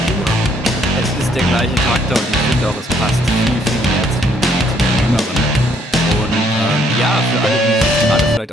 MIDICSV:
0, 0, Header, 1, 5, 480
1, 0, Start_track
1, 0, Key_signature, 2, "minor"
1, 0, Tempo, 377358
1, 347, Time_signature, 4, 2, 24, 8
1, 10648, End_track
2, 0, Start_track
2, 0, Title_t, "Lead electric guitar"
2, 0, Program_c, 0, 29
2, 9472, Note_on_c, 0, 73, 91
2, 9916, Note_off_c, 0, 73, 0
2, 9961, Note_on_c, 0, 74, 104
2, 10648, Note_off_c, 0, 74, 0
2, 10648, End_track
3, 0, Start_track
3, 0, Title_t, "Distorted electric guitar"
3, 0, Program_c, 1, 30
3, 124, Note_on_c, 1, 35, 69
3, 308, Note_off_c, 1, 35, 0
3, 370, Note_on_c, 1, 45, 111
3, 590, Note_off_c, 1, 45, 0
3, 595, Note_on_c, 1, 35, 79
3, 783, Note_off_c, 1, 35, 0
3, 851, Note_on_c, 1, 35, 81
3, 1031, Note_off_c, 1, 35, 0
3, 1089, Note_on_c, 1, 42, 111
3, 1311, Note_off_c, 1, 42, 0
3, 1332, Note_on_c, 1, 35, 73
3, 1512, Note_off_c, 1, 35, 0
3, 1554, Note_on_c, 1, 35, 71
3, 1743, Note_off_c, 1, 35, 0
3, 1795, Note_on_c, 1, 41, 101
3, 2021, Note_off_c, 1, 41, 0
3, 2026, Note_on_c, 1, 35, 69
3, 2219, Note_off_c, 1, 35, 0
3, 2250, Note_on_c, 1, 35, 106
3, 2492, Note_off_c, 1, 35, 0
3, 2516, Note_on_c, 1, 35, 76
3, 2704, Note_off_c, 1, 35, 0
3, 2975, Note_on_c, 1, 38, 107
3, 3208, Note_off_c, 1, 38, 0
3, 3214, Note_on_c, 1, 35, 72
3, 3413, Note_off_c, 1, 35, 0
3, 3682, Note_on_c, 1, 40, 91
3, 3924, Note_off_c, 1, 40, 0
3, 3929, Note_on_c, 1, 35, 74
3, 4131, Note_off_c, 1, 35, 0
3, 4176, Note_on_c, 1, 45, 105
3, 4404, Note_off_c, 1, 45, 0
3, 4410, Note_on_c, 1, 35, 73
3, 4611, Note_off_c, 1, 35, 0
3, 4645, Note_on_c, 1, 35, 82
3, 4849, Note_off_c, 1, 35, 0
3, 4902, Note_on_c, 1, 42, 105
3, 5136, Note_off_c, 1, 42, 0
3, 5141, Note_on_c, 1, 35, 81
3, 5337, Note_off_c, 1, 35, 0
3, 5388, Note_on_c, 1, 35, 73
3, 5580, Note_off_c, 1, 35, 0
3, 5642, Note_on_c, 1, 41, 96
3, 5853, Note_off_c, 1, 41, 0
3, 5858, Note_on_c, 1, 35, 75
3, 6056, Note_off_c, 1, 35, 0
3, 6106, Note_on_c, 1, 35, 107
3, 6326, Note_off_c, 1, 35, 0
3, 6341, Note_on_c, 1, 35, 76
3, 6537, Note_off_c, 1, 35, 0
3, 6797, Note_on_c, 1, 38, 112
3, 7046, Note_off_c, 1, 38, 0
3, 7077, Note_on_c, 1, 35, 73
3, 7265, Note_off_c, 1, 35, 0
3, 7562, Note_on_c, 1, 40, 103
3, 7788, Note_off_c, 1, 40, 0
3, 7807, Note_on_c, 1, 35, 72
3, 7990, Note_off_c, 1, 35, 0
3, 8049, Note_on_c, 1, 45, 114
3, 8511, Note_off_c, 1, 45, 0
3, 8532, Note_on_c, 1, 38, 111
3, 8753, Note_off_c, 1, 38, 0
3, 8771, Note_on_c, 1, 35, 108
3, 9472, Note_off_c, 1, 35, 0
3, 9488, Note_on_c, 1, 45, 101
3, 9950, Note_off_c, 1, 45, 0
3, 9968, Note_on_c, 1, 45, 107
3, 9970, Note_on_c, 1, 38, 91
3, 9979, Note_on_c, 1, 50, 114
3, 10182, Note_off_c, 1, 45, 0
3, 10184, Note_off_c, 1, 38, 0
3, 10188, Note_off_c, 1, 50, 0
3, 10211, Note_on_c, 1, 45, 91
3, 10226, Note_on_c, 1, 38, 71
3, 10319, Note_off_c, 1, 45, 0
3, 10326, Note_off_c, 1, 38, 0
3, 10339, Note_on_c, 1, 45, 84
3, 10343, Note_on_c, 1, 38, 75
3, 10430, Note_off_c, 1, 38, 0
3, 10437, Note_off_c, 1, 45, 0
3, 10445, Note_on_c, 1, 38, 93
3, 10452, Note_on_c, 1, 45, 97
3, 10648, Note_off_c, 1, 38, 0
3, 10648, Note_off_c, 1, 45, 0
3, 10648, End_track
4, 0, Start_track
4, 0, Title_t, "Fingered electric bass"
4, 0, Program_c, 2, 33
4, 92, Note_on_c, 2, 23, 87
4, 322, Note_off_c, 2, 23, 0
4, 333, Note_on_c, 2, 33, 92
4, 563, Note_off_c, 2, 33, 0
4, 572, Note_on_c, 2, 23, 84
4, 802, Note_off_c, 2, 23, 0
4, 825, Note_on_c, 2, 23, 74
4, 1046, Note_off_c, 2, 23, 0
4, 1054, Note_on_c, 2, 30, 98
4, 1283, Note_off_c, 2, 30, 0
4, 1304, Note_on_c, 2, 23, 80
4, 1529, Note_off_c, 2, 23, 0
4, 1547, Note_on_c, 2, 23, 81
4, 1771, Note_off_c, 2, 23, 0
4, 1786, Note_on_c, 2, 29, 96
4, 2006, Note_off_c, 2, 29, 0
4, 2013, Note_on_c, 2, 23, 79
4, 2239, Note_off_c, 2, 23, 0
4, 2247, Note_on_c, 2, 23, 89
4, 2480, Note_off_c, 2, 23, 0
4, 2491, Note_on_c, 2, 23, 81
4, 2722, Note_off_c, 2, 23, 0
4, 2971, Note_on_c, 2, 26, 84
4, 3196, Note_off_c, 2, 26, 0
4, 3204, Note_on_c, 2, 23, 83
4, 3438, Note_off_c, 2, 23, 0
4, 3689, Note_on_c, 2, 28, 98
4, 3921, Note_off_c, 2, 28, 0
4, 3928, Note_on_c, 2, 23, 90
4, 4150, Note_off_c, 2, 23, 0
4, 4158, Note_on_c, 2, 33, 104
4, 4395, Note_off_c, 2, 33, 0
4, 4405, Note_on_c, 2, 23, 83
4, 4639, Note_off_c, 2, 23, 0
4, 4652, Note_on_c, 2, 23, 77
4, 4876, Note_off_c, 2, 23, 0
4, 4884, Note_on_c, 2, 30, 96
4, 5119, Note_off_c, 2, 30, 0
4, 5135, Note_on_c, 2, 23, 81
4, 5365, Note_off_c, 2, 23, 0
4, 5370, Note_on_c, 2, 23, 82
4, 5602, Note_off_c, 2, 23, 0
4, 5614, Note_on_c, 2, 29, 97
4, 5844, Note_off_c, 2, 29, 0
4, 5858, Note_on_c, 2, 23, 89
4, 6087, Note_off_c, 2, 23, 0
4, 6093, Note_on_c, 2, 23, 101
4, 6324, Note_off_c, 2, 23, 0
4, 6335, Note_on_c, 2, 23, 77
4, 6565, Note_off_c, 2, 23, 0
4, 6824, Note_on_c, 2, 26, 92
4, 7045, Note_off_c, 2, 26, 0
4, 7053, Note_on_c, 2, 23, 79
4, 7284, Note_off_c, 2, 23, 0
4, 7548, Note_on_c, 2, 28, 106
4, 7764, Note_off_c, 2, 28, 0
4, 7771, Note_on_c, 2, 23, 85
4, 8003, Note_off_c, 2, 23, 0
4, 9937, Note_on_c, 2, 26, 96
4, 10103, Note_off_c, 2, 26, 0
4, 10194, Note_on_c, 2, 26, 91
4, 10354, Note_off_c, 2, 26, 0
4, 10418, Note_on_c, 2, 26, 93
4, 10583, Note_off_c, 2, 26, 0
4, 10648, End_track
5, 0, Start_track
5, 0, Title_t, "Drums"
5, 102, Note_on_c, 9, 36, 106
5, 103, Note_on_c, 9, 49, 63
5, 229, Note_off_c, 9, 36, 0
5, 230, Note_off_c, 9, 49, 0
5, 341, Note_on_c, 9, 36, 122
5, 343, Note_on_c, 9, 49, 85
5, 468, Note_off_c, 9, 36, 0
5, 470, Note_off_c, 9, 49, 0
5, 580, Note_on_c, 9, 36, 92
5, 583, Note_on_c, 9, 49, 59
5, 707, Note_off_c, 9, 36, 0
5, 710, Note_off_c, 9, 49, 0
5, 827, Note_on_c, 9, 49, 84
5, 842, Note_on_c, 9, 38, 116
5, 954, Note_off_c, 9, 49, 0
5, 970, Note_off_c, 9, 38, 0
5, 1062, Note_on_c, 9, 36, 106
5, 1068, Note_on_c, 9, 49, 59
5, 1189, Note_off_c, 9, 36, 0
5, 1195, Note_off_c, 9, 49, 0
5, 1323, Note_on_c, 9, 38, 66
5, 1450, Note_off_c, 9, 38, 0
5, 1539, Note_on_c, 9, 48, 65
5, 1666, Note_off_c, 9, 48, 0
5, 1771, Note_on_c, 9, 45, 96
5, 1898, Note_off_c, 9, 45, 0
5, 2022, Note_on_c, 9, 43, 97
5, 2149, Note_off_c, 9, 43, 0
5, 2252, Note_on_c, 9, 36, 109
5, 2257, Note_on_c, 9, 49, 91
5, 2380, Note_off_c, 9, 36, 0
5, 2384, Note_off_c, 9, 49, 0
5, 2492, Note_on_c, 9, 36, 91
5, 2497, Note_on_c, 9, 49, 63
5, 2619, Note_off_c, 9, 36, 0
5, 2624, Note_off_c, 9, 49, 0
5, 2730, Note_on_c, 9, 49, 82
5, 2746, Note_on_c, 9, 38, 112
5, 2858, Note_off_c, 9, 49, 0
5, 2873, Note_off_c, 9, 38, 0
5, 2969, Note_on_c, 9, 36, 97
5, 2974, Note_on_c, 9, 49, 65
5, 3097, Note_off_c, 9, 36, 0
5, 3101, Note_off_c, 9, 49, 0
5, 3209, Note_on_c, 9, 36, 96
5, 3215, Note_on_c, 9, 49, 89
5, 3336, Note_off_c, 9, 36, 0
5, 3343, Note_off_c, 9, 49, 0
5, 3462, Note_on_c, 9, 49, 65
5, 3589, Note_off_c, 9, 49, 0
5, 3695, Note_on_c, 9, 49, 83
5, 3710, Note_on_c, 9, 38, 124
5, 3822, Note_off_c, 9, 49, 0
5, 3837, Note_off_c, 9, 38, 0
5, 3928, Note_on_c, 9, 49, 63
5, 3930, Note_on_c, 9, 36, 97
5, 4056, Note_off_c, 9, 49, 0
5, 4057, Note_off_c, 9, 36, 0
5, 4167, Note_on_c, 9, 49, 84
5, 4168, Note_on_c, 9, 36, 111
5, 4295, Note_off_c, 9, 36, 0
5, 4295, Note_off_c, 9, 49, 0
5, 4412, Note_on_c, 9, 36, 89
5, 4418, Note_on_c, 9, 49, 61
5, 4539, Note_off_c, 9, 36, 0
5, 4545, Note_off_c, 9, 49, 0
5, 4651, Note_on_c, 9, 49, 86
5, 4667, Note_on_c, 9, 38, 112
5, 4779, Note_off_c, 9, 49, 0
5, 4794, Note_off_c, 9, 38, 0
5, 4889, Note_on_c, 9, 36, 98
5, 4889, Note_on_c, 9, 49, 63
5, 5016, Note_off_c, 9, 36, 0
5, 5016, Note_off_c, 9, 49, 0
5, 5134, Note_on_c, 9, 36, 93
5, 5143, Note_on_c, 9, 49, 82
5, 5261, Note_off_c, 9, 36, 0
5, 5270, Note_off_c, 9, 49, 0
5, 5376, Note_on_c, 9, 36, 93
5, 5388, Note_on_c, 9, 49, 59
5, 5503, Note_off_c, 9, 36, 0
5, 5516, Note_off_c, 9, 49, 0
5, 5622, Note_on_c, 9, 49, 82
5, 5638, Note_on_c, 9, 38, 122
5, 5749, Note_off_c, 9, 49, 0
5, 5765, Note_off_c, 9, 38, 0
5, 5859, Note_on_c, 9, 36, 105
5, 5864, Note_on_c, 9, 49, 64
5, 5986, Note_off_c, 9, 36, 0
5, 5991, Note_off_c, 9, 49, 0
5, 6102, Note_on_c, 9, 36, 117
5, 6114, Note_on_c, 9, 49, 86
5, 6229, Note_off_c, 9, 36, 0
5, 6241, Note_off_c, 9, 49, 0
5, 6341, Note_on_c, 9, 36, 88
5, 6349, Note_on_c, 9, 49, 60
5, 6469, Note_off_c, 9, 36, 0
5, 6476, Note_off_c, 9, 49, 0
5, 6586, Note_on_c, 9, 49, 82
5, 6601, Note_on_c, 9, 38, 116
5, 6713, Note_off_c, 9, 49, 0
5, 6728, Note_off_c, 9, 38, 0
5, 6823, Note_on_c, 9, 36, 111
5, 6826, Note_on_c, 9, 49, 62
5, 6950, Note_off_c, 9, 36, 0
5, 6953, Note_off_c, 9, 49, 0
5, 7062, Note_on_c, 9, 36, 97
5, 7071, Note_on_c, 9, 49, 87
5, 7189, Note_off_c, 9, 36, 0
5, 7198, Note_off_c, 9, 49, 0
5, 7298, Note_on_c, 9, 49, 66
5, 7425, Note_off_c, 9, 49, 0
5, 7536, Note_on_c, 9, 49, 88
5, 7551, Note_on_c, 9, 38, 115
5, 7663, Note_off_c, 9, 49, 0
5, 7678, Note_off_c, 9, 38, 0
5, 7776, Note_on_c, 9, 49, 75
5, 7777, Note_on_c, 9, 36, 92
5, 7903, Note_off_c, 9, 49, 0
5, 7905, Note_off_c, 9, 36, 0
5, 9940, Note_on_c, 9, 36, 114
5, 9941, Note_on_c, 9, 57, 127
5, 10068, Note_off_c, 9, 36, 0
5, 10068, Note_off_c, 9, 57, 0
5, 10179, Note_on_c, 9, 51, 86
5, 10306, Note_off_c, 9, 51, 0
5, 10421, Note_on_c, 9, 36, 96
5, 10427, Note_on_c, 9, 51, 124
5, 10548, Note_off_c, 9, 36, 0
5, 10554, Note_off_c, 9, 51, 0
5, 10648, End_track
0, 0, End_of_file